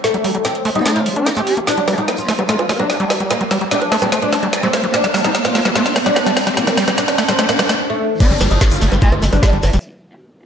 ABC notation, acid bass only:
X:1
M:4/4
L:1/16
Q:1/4=147
K:Gm
V:1 name="Acid bass" clef=bass
z G, G, G, z2 A, G, A,2 F, D A, A, z B, | z G, G, G, z2 A, G, A, z A, G, z G, z G, | z G, G, G, z2 A, G, A, z A, G, z G, z G, | z G, G, G, z2 A, G, A, z A, G, z G, z G, |
z G, G, G, z2 A, G, A, z G, A, z4 | z G, G, G, z2 A, G, A, z A, G, z G, z G, |]